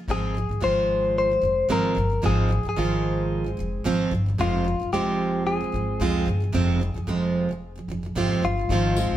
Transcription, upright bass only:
0.08 G#1
0.49 G#1
0.62 G#1
1.42 F1
1.69 G#1
1.97 G1
2.24 G#1
2.65 G#1
2.78 G#1
3.59 F1
3.86 G#1
4.12 G1
4.39 F1
4.81 F1
4.93 F1
5.73 G#1
6.00 C2
6.27 G1
6.54 F1
6.95 F1
7.07 F1
7.88 F1
8.15 G#1
8.42 G1
8.69 G#1
9.11 A#1

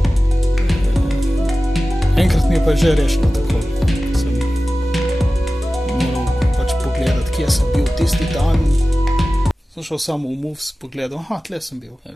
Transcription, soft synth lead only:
0.70 B4
0.84 C#5
1.37 E5
1.49 F#5
1.90 G5
2.02 F#5
2.43 E5
2.82 D5
3.08 C#5
3.35 A4
3.61 C#5
4.94 B4
5.09 C#5
5.62 E5
5.74 F#5
6.15 G5
6.27 F#5
6.68 E5
7.06 D#5
7.33 C#5
7.60 B4
7.86 D#5
8.92 B5
9.45 A5

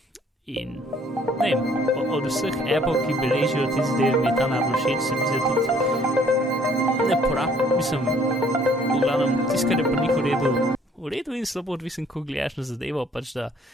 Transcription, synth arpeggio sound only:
0.57 C5
0.93 D#5
1.17 G5
1.28 A#4
1.40 F5
1.52 C5
1.76 G5
1.88 C5
1.99 C5
2.36 D#5
2.59 G5
2.71 A#4
2.83 F5
2.95 C5
3.18 G5
3.31 C5
3.42 C5
3.78 D#5
4.02 G5
4.14 A#4
4.26 F5
4.37 C5
4.61 G5
4.74 C5
4.85 C5
5.21 D#5
5.45 G5
5.57 A#4
5.69 F5
5.80 C5
6.04 G5
6.17 C5
6.28 C5
6.64 D#5
6.88 G5
6.99 A#4
7.12 F5
7.23 C5
7.47 G5
7.59 C5
7.71 C5
8.07 D#5
8.31 G5
8.42 A#4
8.55 F5
8.66 C5
8.90 G5
9.02 C5
9.14 C5
9.50 D5
9.74 G5
9.85 A#4
9.98 F5
10.09 C5
10.33 G5
10.45 C5
10.57 C5

